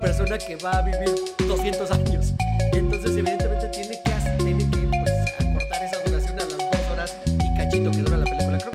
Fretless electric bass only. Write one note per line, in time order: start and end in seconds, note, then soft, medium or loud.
0.06 0.23 F#1 medium
1.93 2.36 F#1 medium
2.40 2.68 A1 medium
2.73 2.89 C#2 medium
3.06 3.22 F2 medium
4.06 5.02 C#2 medium
5.07 5.23 G#1 medium
5.40 5.56 E2 medium
7.26 7.69 E2 medium
7.74 8.02 G#2 medium
8.07 8.23 D2 medium
8.40 8.56 F#2 medium